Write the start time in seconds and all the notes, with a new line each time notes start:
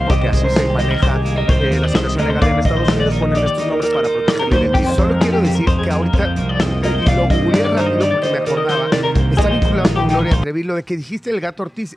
Already playing: D#3 D#4 G4 C5
0.09 C2 C3 G4 D#5, kick, closed hi-hat
0.21 C5
0.33 C2 G#3, kick, closed hi-hat
0.44 A#4 C5
0.56 D#3 G#4, snare, closed hi-hat
0.67 G4
0.78 C4 D#5, snare, closed hi-hat
0.91 A#4
1.02 C2 G4 C5, kick, closed hi-hat
1.14 G#4
1.25 A#3, closed hi-hat
1.36 C4 A#4 D#5
1.47 C2 D#3 C5, kick, closed hi-hat
1.71 D#2 A#3 A#4, snare, closed hi-hat
1.83 C4 D5
1.94 C2 C3 D#5, snare, closed hi-hat
2.18 D2 G#3 A#4 D#5, closed hi-hat
2.30 C5
2.41 D#2 D5 F5, kick, closed hi-hat
2.65 A#1 A#3 D#5, kick, closed hi-hat
2.77 C5
2.88 D#3, snare, closed hi-hat
3.00 D5
3.11 D#4 A#4, closed hi-hat
3.23 D#5
3.35 G4 D5, closed hi-hat
3.46 D5
3.58 D#4 D#5, snare, closed hi-hat
3.72 A#4
3.81 D#3 A#4 D5, closed hi-hat
3.93 D#5
4.04 D#4 C5, closed hi-hat
4.28 D5, snare, closed hi-hat
4.39 A#4
4.51 D#2 C5, kick, snare, closed hi-hat
4.74 F2 G4, kick, closed hi-hat
4.86 C5
4.98 F2 G#3, kick, closed hi-hat
5.09 A#4
5.21 F3 G#4, snare, closed hi-hat
5.32 G4
5.44 A#3, snare, closed hi-hat
5.55 A#4
5.67 F2 D#4 C5, kick, closed hi-hat
5.79 G#4
5.91 A#3, snare, closed hi-hat
6.02 A#4
6.13 F2 F3 C5, kick, closed hi-hat
6.36 C2 A#3 A#4, closed hi-hat
6.49 D5
6.60 F2 D#5, snare, closed hi-hat
6.84 G#3 A#4 D#5, snare, closed hi-hat
6.95 C5
7.06 C2 C3 D5 F5, kick, closed hi-hat
7.30 G2 A#3 D#5, kick, snare, closed hi-hat
7.41 C5
7.53 D#3 D5, snare, closed hi-hat
7.65 D5
7.75 D#4 A#4 C5, snare, closed hi-hat
7.86 D#5
8.00 G4 D5, snare, closed hi-hat
8.11 D5
8.22 D#4 C5 D#5, snare, closed hi-hat
8.45 D#3 A#4 D5, closed hi-hat
8.57 D#5
8.69 D#4 C5, snare, closed hi-hat
8.92 C3 D5, snare, closed hi-hat
9.03 A#4
9.14 C2 A#3 C5, kick, closed hi-hat
9.37 A#1 A#2 D#3 G#3 D#4 F4 G#4 D#5, kick, closed hi-hat
9.49 C5
9.62 A#1 G#3, kick, closed hi-hat
9.71 A#4
9.83 D#3 G#4, snare, closed hi-hat
9.96 G4
10.09 D#4, snare, closed hi-hat
10.19 A#4
10.31 A#1 F4 C5, kick, closed hi-hat